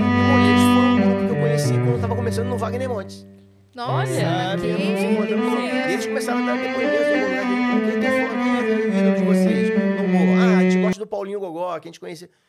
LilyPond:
\new Staff \with { instrumentName = "Cello" } { \time 12/8 \key g \mixolydian \tempo 4. = 67 <g, b>4. g8 d8 b,8 g,4. r4. | c8 e8 f8 g8 a8 b8 c'8 a8 b8 c'8 d'8 c'8 | b8 a8 c'8 b8 a8 g8 fis8 a8 g8 fis4. | }